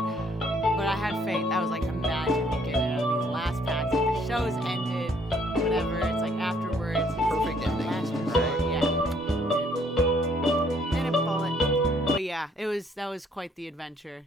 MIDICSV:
0, 0, Header, 1, 5, 480
1, 0, Start_track
1, 0, Key_signature, 3, "major"
1, 0, Tempo, 466200
1, 180, Time_signature, 7, 3, 24, 8
1, 12537, End_track
2, 0, Start_track
2, 0, Title_t, "Clean electric guitar"
2, 0, Program_c, 0, 27
2, 0, Note_on_c, 0, 73, 68
2, 179, Note_off_c, 0, 73, 0
2, 427, Note_on_c, 0, 76, 68
2, 652, Note_on_c, 0, 69, 71
2, 664, Note_off_c, 0, 76, 0
2, 897, Note_off_c, 0, 69, 0
2, 900, Note_on_c, 0, 73, 63
2, 1132, Note_off_c, 0, 73, 0
2, 1132, Note_on_c, 0, 76, 71
2, 1377, Note_off_c, 0, 76, 0
2, 1382, Note_on_c, 0, 73, 65
2, 1863, Note_off_c, 0, 73, 0
2, 2103, Note_on_c, 0, 76, 67
2, 2334, Note_on_c, 0, 69, 74
2, 2344, Note_off_c, 0, 76, 0
2, 2599, Note_off_c, 0, 69, 0
2, 2599, Note_on_c, 0, 73, 67
2, 2822, Note_on_c, 0, 76, 76
2, 2832, Note_off_c, 0, 73, 0
2, 3059, Note_off_c, 0, 76, 0
2, 3063, Note_on_c, 0, 74, 70
2, 3545, Note_off_c, 0, 74, 0
2, 3785, Note_on_c, 0, 76, 72
2, 4026, Note_off_c, 0, 76, 0
2, 4037, Note_on_c, 0, 69, 81
2, 4272, Note_off_c, 0, 69, 0
2, 4272, Note_on_c, 0, 73, 72
2, 4493, Note_off_c, 0, 73, 0
2, 4493, Note_on_c, 0, 76, 72
2, 4740, Note_off_c, 0, 76, 0
2, 4740, Note_on_c, 0, 74, 56
2, 5225, Note_off_c, 0, 74, 0
2, 5475, Note_on_c, 0, 76, 75
2, 5712, Note_off_c, 0, 76, 0
2, 5720, Note_on_c, 0, 69, 81
2, 5944, Note_off_c, 0, 69, 0
2, 5944, Note_on_c, 0, 73, 67
2, 6187, Note_off_c, 0, 73, 0
2, 6195, Note_on_c, 0, 76, 86
2, 6423, Note_off_c, 0, 76, 0
2, 6423, Note_on_c, 0, 73, 64
2, 6906, Note_off_c, 0, 73, 0
2, 7159, Note_on_c, 0, 76, 70
2, 7394, Note_off_c, 0, 76, 0
2, 7397, Note_on_c, 0, 69, 73
2, 7634, Note_off_c, 0, 69, 0
2, 7651, Note_on_c, 0, 73, 71
2, 7875, Note_off_c, 0, 73, 0
2, 7875, Note_on_c, 0, 76, 74
2, 8118, Note_off_c, 0, 76, 0
2, 8118, Note_on_c, 0, 73, 67
2, 8592, Note_off_c, 0, 73, 0
2, 8596, Note_on_c, 0, 71, 95
2, 9070, Note_off_c, 0, 71, 0
2, 9074, Note_on_c, 0, 74, 83
2, 9318, Note_off_c, 0, 74, 0
2, 9318, Note_on_c, 0, 71, 76
2, 9782, Note_off_c, 0, 71, 0
2, 9787, Note_on_c, 0, 74, 64
2, 10031, Note_off_c, 0, 74, 0
2, 10031, Note_on_c, 0, 71, 68
2, 10254, Note_off_c, 0, 71, 0
2, 10266, Note_on_c, 0, 71, 101
2, 10743, Note_off_c, 0, 71, 0
2, 10747, Note_on_c, 0, 74, 81
2, 10991, Note_off_c, 0, 74, 0
2, 10991, Note_on_c, 0, 71, 78
2, 11464, Note_off_c, 0, 71, 0
2, 11468, Note_on_c, 0, 74, 68
2, 11704, Note_off_c, 0, 74, 0
2, 11704, Note_on_c, 0, 71, 79
2, 11932, Note_off_c, 0, 71, 0
2, 11945, Note_on_c, 0, 71, 98
2, 12422, Note_off_c, 0, 71, 0
2, 12426, Note_on_c, 0, 74, 89
2, 12537, Note_off_c, 0, 74, 0
2, 12537, End_track
3, 0, Start_track
3, 0, Title_t, "Clean electric guitar"
3, 0, Program_c, 1, 27
3, 0, Note_on_c, 1, 45, 50
3, 0, Note_on_c, 1, 52, 59
3, 0, Note_on_c, 1, 64, 57
3, 0, Note_on_c, 1, 68, 47
3, 164, Note_off_c, 1, 45, 0
3, 171, Note_off_c, 1, 68, 0
3, 191, Note_on_c, 1, 45, 71
3, 419, Note_off_c, 1, 64, 0
3, 423, Note_on_c, 1, 61, 55
3, 554, Note_off_c, 1, 61, 0
3, 554, Note_on_c, 1, 64, 39
3, 668, Note_on_c, 1, 68, 56
3, 923, Note_off_c, 1, 52, 0
3, 928, Note_on_c, 1, 52, 57
3, 1148, Note_off_c, 1, 64, 0
3, 1163, Note_on_c, 1, 64, 56
3, 1380, Note_off_c, 1, 68, 0
3, 1384, Note_on_c, 1, 66, 50
3, 1513, Note_off_c, 1, 66, 0
3, 1513, Note_on_c, 1, 68, 44
3, 1626, Note_off_c, 1, 45, 0
3, 1638, Note_on_c, 1, 45, 56
3, 1842, Note_off_c, 1, 45, 0
3, 1863, Note_on_c, 1, 47, 72
3, 1869, Note_off_c, 1, 68, 0
3, 2090, Note_off_c, 1, 64, 0
3, 2095, Note_on_c, 1, 61, 50
3, 2353, Note_on_c, 1, 69, 53
3, 2585, Note_off_c, 1, 52, 0
3, 2590, Note_on_c, 1, 54, 50
3, 3077, Note_off_c, 1, 69, 0
3, 3081, Note_on_c, 1, 71, 51
3, 3112, Note_off_c, 1, 61, 0
3, 3303, Note_on_c, 1, 42, 56
3, 3306, Note_off_c, 1, 47, 0
3, 3520, Note_off_c, 1, 54, 0
3, 3525, Note_off_c, 1, 71, 0
3, 3545, Note_off_c, 1, 42, 0
3, 3546, Note_on_c, 1, 47, 76
3, 3814, Note_on_c, 1, 61, 57
3, 4040, Note_on_c, 1, 69, 55
3, 4279, Note_on_c, 1, 54, 54
3, 4508, Note_off_c, 1, 47, 0
3, 4527, Note_on_c, 1, 50, 58
3, 4758, Note_off_c, 1, 50, 0
3, 4762, Note_on_c, 1, 49, 53
3, 4993, Note_off_c, 1, 49, 0
3, 4997, Note_on_c, 1, 47, 57
3, 5205, Note_off_c, 1, 54, 0
3, 5233, Note_off_c, 1, 47, 0
3, 5233, Note_on_c, 1, 45, 71
3, 5474, Note_off_c, 1, 61, 0
3, 5479, Note_on_c, 1, 64, 52
3, 5707, Note_off_c, 1, 69, 0
3, 5712, Note_on_c, 1, 68, 51
3, 5939, Note_on_c, 1, 52, 59
3, 6178, Note_off_c, 1, 64, 0
3, 6182, Note_on_c, 1, 64, 53
3, 6433, Note_off_c, 1, 68, 0
3, 6437, Note_on_c, 1, 68, 47
3, 6643, Note_off_c, 1, 45, 0
3, 6655, Note_on_c, 1, 45, 56
3, 6874, Note_off_c, 1, 45, 0
3, 6901, Note_on_c, 1, 45, 70
3, 6932, Note_off_c, 1, 68, 0
3, 7152, Note_off_c, 1, 64, 0
3, 7156, Note_on_c, 1, 61, 53
3, 7258, Note_off_c, 1, 61, 0
3, 7258, Note_on_c, 1, 64, 43
3, 7386, Note_on_c, 1, 66, 50
3, 7508, Note_off_c, 1, 66, 0
3, 7508, Note_on_c, 1, 68, 46
3, 7618, Note_off_c, 1, 52, 0
3, 7630, Note_on_c, 1, 52, 50
3, 7881, Note_on_c, 1, 47, 57
3, 8114, Note_off_c, 1, 47, 0
3, 8118, Note_on_c, 1, 49, 58
3, 8354, Note_off_c, 1, 49, 0
3, 8364, Note_on_c, 1, 50, 56
3, 8556, Note_off_c, 1, 45, 0
3, 8574, Note_off_c, 1, 52, 0
3, 8583, Note_off_c, 1, 64, 0
3, 8586, Note_off_c, 1, 68, 0
3, 8586, Note_on_c, 1, 52, 72
3, 8597, Note_off_c, 1, 50, 0
3, 8598, Note_on_c, 1, 68, 65
3, 8858, Note_on_c, 1, 62, 61
3, 9071, Note_off_c, 1, 68, 0
3, 9071, Note_on_c, 1, 59, 59
3, 9075, Note_on_c, 1, 66, 49
3, 9188, Note_off_c, 1, 66, 0
3, 9188, Note_on_c, 1, 68, 53
3, 9310, Note_off_c, 1, 62, 0
3, 9314, Note_on_c, 1, 62, 52
3, 9535, Note_off_c, 1, 68, 0
3, 9547, Note_on_c, 1, 68, 67
3, 9786, Note_on_c, 1, 47, 57
3, 10237, Note_off_c, 1, 68, 0
3, 10266, Note_off_c, 1, 47, 0
3, 10268, Note_off_c, 1, 52, 0
3, 10272, Note_on_c, 1, 52, 78
3, 10276, Note_on_c, 1, 68, 72
3, 10303, Note_off_c, 1, 62, 0
3, 10542, Note_on_c, 1, 62, 61
3, 10750, Note_off_c, 1, 68, 0
3, 10753, Note_off_c, 1, 59, 0
3, 10757, Note_on_c, 1, 59, 60
3, 10768, Note_on_c, 1, 68, 48
3, 11016, Note_off_c, 1, 62, 0
3, 11020, Note_on_c, 1, 62, 54
3, 11233, Note_off_c, 1, 68, 0
3, 11265, Note_on_c, 1, 68, 68
3, 11495, Note_on_c, 1, 47, 58
3, 11935, Note_off_c, 1, 68, 0
3, 11958, Note_off_c, 1, 47, 0
3, 11962, Note_on_c, 1, 50, 78
3, 11973, Note_on_c, 1, 66, 68
3, 12205, Note_off_c, 1, 59, 0
3, 12209, Note_on_c, 1, 59, 64
3, 12442, Note_off_c, 1, 52, 0
3, 12446, Note_on_c, 1, 54, 64
3, 12447, Note_off_c, 1, 66, 0
3, 12451, Note_on_c, 1, 66, 49
3, 12537, Note_off_c, 1, 50, 0
3, 12537, Note_off_c, 1, 54, 0
3, 12537, Note_off_c, 1, 59, 0
3, 12537, Note_off_c, 1, 62, 0
3, 12537, Note_off_c, 1, 66, 0
3, 12537, End_track
4, 0, Start_track
4, 0, Title_t, "Fingered electric bass"
4, 0, Program_c, 2, 33
4, 183, Note_on_c, 2, 33, 88
4, 606, Note_off_c, 2, 33, 0
4, 661, Note_on_c, 2, 33, 88
4, 1085, Note_off_c, 2, 33, 0
4, 1144, Note_on_c, 2, 45, 78
4, 1778, Note_off_c, 2, 45, 0
4, 1874, Note_on_c, 2, 35, 88
4, 2293, Note_off_c, 2, 35, 0
4, 2340, Note_on_c, 2, 35, 92
4, 2765, Note_off_c, 2, 35, 0
4, 2834, Note_on_c, 2, 47, 85
4, 3465, Note_off_c, 2, 47, 0
4, 3556, Note_on_c, 2, 35, 91
4, 3975, Note_off_c, 2, 35, 0
4, 4026, Note_on_c, 2, 35, 88
4, 4449, Note_off_c, 2, 35, 0
4, 4512, Note_on_c, 2, 47, 74
4, 5145, Note_off_c, 2, 47, 0
4, 5241, Note_on_c, 2, 33, 82
4, 5658, Note_off_c, 2, 33, 0
4, 5707, Note_on_c, 2, 33, 94
4, 6131, Note_off_c, 2, 33, 0
4, 6206, Note_on_c, 2, 45, 78
4, 6833, Note_off_c, 2, 45, 0
4, 6929, Note_on_c, 2, 33, 102
4, 7343, Note_off_c, 2, 33, 0
4, 7384, Note_on_c, 2, 33, 97
4, 7809, Note_off_c, 2, 33, 0
4, 7889, Note_on_c, 2, 45, 80
4, 8514, Note_off_c, 2, 45, 0
4, 8605, Note_on_c, 2, 40, 107
4, 8704, Note_off_c, 2, 40, 0
4, 8844, Note_on_c, 2, 40, 92
4, 9260, Note_off_c, 2, 40, 0
4, 9317, Note_on_c, 2, 40, 88
4, 9419, Note_off_c, 2, 40, 0
4, 9566, Note_on_c, 2, 44, 79
4, 9769, Note_off_c, 2, 44, 0
4, 10281, Note_on_c, 2, 40, 101
4, 11118, Note_off_c, 2, 40, 0
4, 11244, Note_on_c, 2, 52, 83
4, 11869, Note_off_c, 2, 52, 0
4, 11962, Note_on_c, 2, 38, 99
4, 12060, Note_off_c, 2, 38, 0
4, 12200, Note_on_c, 2, 38, 102
4, 12537, Note_off_c, 2, 38, 0
4, 12537, End_track
5, 0, Start_track
5, 0, Title_t, "Drums"
5, 1875, Note_on_c, 9, 42, 75
5, 1879, Note_on_c, 9, 36, 98
5, 1978, Note_off_c, 9, 42, 0
5, 1981, Note_off_c, 9, 36, 0
5, 2108, Note_on_c, 9, 42, 51
5, 2116, Note_on_c, 9, 36, 69
5, 2211, Note_off_c, 9, 42, 0
5, 2219, Note_off_c, 9, 36, 0
5, 2353, Note_on_c, 9, 42, 77
5, 2363, Note_on_c, 9, 38, 99
5, 2456, Note_off_c, 9, 42, 0
5, 2466, Note_off_c, 9, 38, 0
5, 2590, Note_on_c, 9, 42, 57
5, 2597, Note_on_c, 9, 36, 70
5, 2693, Note_off_c, 9, 42, 0
5, 2700, Note_off_c, 9, 36, 0
5, 2829, Note_on_c, 9, 42, 77
5, 2837, Note_on_c, 9, 36, 97
5, 2840, Note_on_c, 9, 38, 27
5, 2932, Note_off_c, 9, 42, 0
5, 2940, Note_off_c, 9, 36, 0
5, 2943, Note_off_c, 9, 38, 0
5, 3076, Note_on_c, 9, 42, 58
5, 3178, Note_off_c, 9, 42, 0
5, 3317, Note_on_c, 9, 42, 49
5, 3420, Note_off_c, 9, 42, 0
5, 3561, Note_on_c, 9, 36, 89
5, 3565, Note_on_c, 9, 42, 75
5, 3664, Note_off_c, 9, 36, 0
5, 3668, Note_off_c, 9, 42, 0
5, 3800, Note_on_c, 9, 42, 53
5, 3903, Note_off_c, 9, 42, 0
5, 4037, Note_on_c, 9, 42, 82
5, 4048, Note_on_c, 9, 38, 107
5, 4140, Note_off_c, 9, 42, 0
5, 4151, Note_off_c, 9, 38, 0
5, 4283, Note_on_c, 9, 42, 54
5, 4386, Note_off_c, 9, 42, 0
5, 4509, Note_on_c, 9, 42, 72
5, 4520, Note_on_c, 9, 36, 88
5, 4612, Note_off_c, 9, 42, 0
5, 4623, Note_off_c, 9, 36, 0
5, 4754, Note_on_c, 9, 42, 57
5, 4765, Note_on_c, 9, 38, 34
5, 4857, Note_off_c, 9, 42, 0
5, 4868, Note_off_c, 9, 38, 0
5, 5000, Note_on_c, 9, 42, 58
5, 5010, Note_on_c, 9, 38, 34
5, 5103, Note_off_c, 9, 42, 0
5, 5113, Note_off_c, 9, 38, 0
5, 5239, Note_on_c, 9, 42, 78
5, 5242, Note_on_c, 9, 36, 95
5, 5342, Note_off_c, 9, 42, 0
5, 5345, Note_off_c, 9, 36, 0
5, 5486, Note_on_c, 9, 36, 64
5, 5487, Note_on_c, 9, 42, 64
5, 5589, Note_off_c, 9, 36, 0
5, 5590, Note_off_c, 9, 42, 0
5, 5726, Note_on_c, 9, 42, 74
5, 5736, Note_on_c, 9, 38, 103
5, 5829, Note_off_c, 9, 42, 0
5, 5839, Note_off_c, 9, 38, 0
5, 5969, Note_on_c, 9, 36, 64
5, 5971, Note_on_c, 9, 42, 62
5, 6072, Note_off_c, 9, 36, 0
5, 6074, Note_off_c, 9, 42, 0
5, 6209, Note_on_c, 9, 36, 100
5, 6216, Note_on_c, 9, 42, 75
5, 6312, Note_off_c, 9, 36, 0
5, 6319, Note_off_c, 9, 42, 0
5, 6457, Note_on_c, 9, 42, 59
5, 6560, Note_off_c, 9, 42, 0
5, 6701, Note_on_c, 9, 42, 58
5, 6804, Note_off_c, 9, 42, 0
5, 6929, Note_on_c, 9, 36, 99
5, 6936, Note_on_c, 9, 42, 64
5, 7032, Note_off_c, 9, 36, 0
5, 7039, Note_off_c, 9, 42, 0
5, 7186, Note_on_c, 9, 38, 49
5, 7289, Note_off_c, 9, 38, 0
5, 7305, Note_on_c, 9, 38, 47
5, 7408, Note_off_c, 9, 38, 0
5, 7428, Note_on_c, 9, 38, 55
5, 7531, Note_off_c, 9, 38, 0
5, 7546, Note_on_c, 9, 38, 53
5, 7649, Note_off_c, 9, 38, 0
5, 7664, Note_on_c, 9, 38, 64
5, 7767, Note_off_c, 9, 38, 0
5, 7789, Note_on_c, 9, 38, 52
5, 7891, Note_on_c, 9, 36, 100
5, 7892, Note_off_c, 9, 38, 0
5, 7902, Note_on_c, 9, 38, 66
5, 7994, Note_off_c, 9, 36, 0
5, 8005, Note_off_c, 9, 38, 0
5, 8023, Note_on_c, 9, 38, 69
5, 8126, Note_off_c, 9, 38, 0
5, 8143, Note_on_c, 9, 38, 84
5, 8246, Note_off_c, 9, 38, 0
5, 8267, Note_on_c, 9, 38, 63
5, 8370, Note_off_c, 9, 38, 0
5, 8381, Note_on_c, 9, 38, 87
5, 8484, Note_off_c, 9, 38, 0
5, 8514, Note_on_c, 9, 38, 77
5, 8609, Note_on_c, 9, 36, 101
5, 8617, Note_off_c, 9, 38, 0
5, 8618, Note_on_c, 9, 49, 110
5, 8712, Note_off_c, 9, 36, 0
5, 8721, Note_off_c, 9, 49, 0
5, 8847, Note_on_c, 9, 36, 72
5, 8847, Note_on_c, 9, 42, 69
5, 8858, Note_on_c, 9, 38, 33
5, 8950, Note_off_c, 9, 36, 0
5, 8950, Note_off_c, 9, 42, 0
5, 8961, Note_off_c, 9, 38, 0
5, 9080, Note_on_c, 9, 42, 103
5, 9090, Note_on_c, 9, 38, 111
5, 9183, Note_off_c, 9, 42, 0
5, 9193, Note_off_c, 9, 38, 0
5, 9324, Note_on_c, 9, 36, 68
5, 9327, Note_on_c, 9, 42, 78
5, 9427, Note_off_c, 9, 36, 0
5, 9430, Note_off_c, 9, 42, 0
5, 9567, Note_on_c, 9, 36, 111
5, 9577, Note_on_c, 9, 42, 86
5, 9670, Note_off_c, 9, 36, 0
5, 9680, Note_off_c, 9, 42, 0
5, 9802, Note_on_c, 9, 42, 64
5, 9905, Note_off_c, 9, 42, 0
5, 10046, Note_on_c, 9, 42, 68
5, 10056, Note_on_c, 9, 38, 35
5, 10148, Note_off_c, 9, 42, 0
5, 10159, Note_off_c, 9, 38, 0
5, 10279, Note_on_c, 9, 42, 83
5, 10284, Note_on_c, 9, 36, 110
5, 10381, Note_off_c, 9, 42, 0
5, 10387, Note_off_c, 9, 36, 0
5, 10530, Note_on_c, 9, 42, 65
5, 10633, Note_off_c, 9, 42, 0
5, 10767, Note_on_c, 9, 42, 93
5, 10777, Note_on_c, 9, 38, 123
5, 10870, Note_off_c, 9, 42, 0
5, 10880, Note_off_c, 9, 38, 0
5, 11019, Note_on_c, 9, 42, 69
5, 11029, Note_on_c, 9, 38, 37
5, 11122, Note_off_c, 9, 42, 0
5, 11132, Note_off_c, 9, 38, 0
5, 11244, Note_on_c, 9, 36, 106
5, 11248, Note_on_c, 9, 42, 98
5, 11347, Note_off_c, 9, 36, 0
5, 11351, Note_off_c, 9, 42, 0
5, 11493, Note_on_c, 9, 42, 74
5, 11503, Note_on_c, 9, 38, 39
5, 11595, Note_off_c, 9, 42, 0
5, 11606, Note_off_c, 9, 38, 0
5, 11728, Note_on_c, 9, 42, 66
5, 11831, Note_off_c, 9, 42, 0
5, 11959, Note_on_c, 9, 36, 102
5, 11963, Note_on_c, 9, 42, 92
5, 12062, Note_off_c, 9, 36, 0
5, 12066, Note_off_c, 9, 42, 0
5, 12197, Note_on_c, 9, 36, 83
5, 12201, Note_on_c, 9, 42, 69
5, 12300, Note_off_c, 9, 36, 0
5, 12304, Note_off_c, 9, 42, 0
5, 12440, Note_on_c, 9, 42, 108
5, 12450, Note_on_c, 9, 38, 112
5, 12537, Note_off_c, 9, 38, 0
5, 12537, Note_off_c, 9, 42, 0
5, 12537, End_track
0, 0, End_of_file